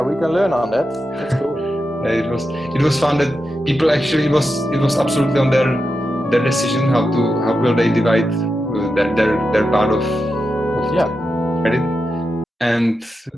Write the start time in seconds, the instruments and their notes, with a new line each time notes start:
Already playing: tuba C2, trombone G3, euphonium E4, french horn section G4, cornet E5
0.33 french horn section A4, cornet F5
0.73 cornet E5
1.53 tuba E2, french horn section G4, cornet D5
1.94 french horn section E4
2.32 french horn section A4, cornet C5
2.71 french horn section G4
3.08 french horn section A4
3.46 french horn section G4
3.87 tuba B1, trombone G#3, euphonium E4, french horn section F#4, cornet D5
4.28 french horn section E4
4.68 french horn section D4
5.04 cornet E5
5.45 french horn section B3, cornet D5
6.24 tuba A1, trombone E3, french horn section C#4, euphonium C#4, cornet C#5
7.05 french horn section F#4, cornet A4
7.45 french horn section E4
7.85 french horn section C#4
8.65 tuba D2, trombone F#3, euphonium B3, french horn section D4, cornet B4
9.07 french horn section E4
9.47 french horn section F#4
9.87 cornet C#5
10.31 trombone F#3, euphonium B3, french horn section G#4, cornet B4
10.73 french horn section F#4
11.17 tuba E2, trombone E3, euphonium B3, french horn section E4, cornet A4
12.09 trombone E3, euphonium B3, cornet G#4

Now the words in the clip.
we can learn on that. That's cool. yeah, it was it was fun that people actually it was it was absolutely on their their decision how to how will they divide uh, their their their part of of yeah. credit and